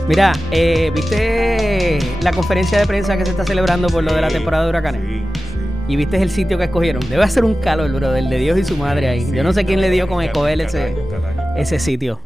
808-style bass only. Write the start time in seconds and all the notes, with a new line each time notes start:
Already playing: D2
0.55 D2
0.76 F2
0.96 E2
1.17 G1
2.21 D2
2.84 G1
3.88 G1
4.09 G1
4.40 G2
4.51 A1
5.55 A1
6.17 A1
7.21 A1
7.42 C2
7.63 B1
7.84 A1
8.88 E2
9.50 A1
10.55 A1
10.75 A1
11.07 A2
11.17 D2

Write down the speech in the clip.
Mira, eh, ¿viste la conferencia de prensa que se está celebrando por lo de la temporada de huracanes? Sí, sí. Y viste el sitio que escogieron. Debe ser un calor, bro, del de Dios y su madre ahí. Sí, Yo no sé quién le dio en con escoger en ese, Cataño, ese sitio.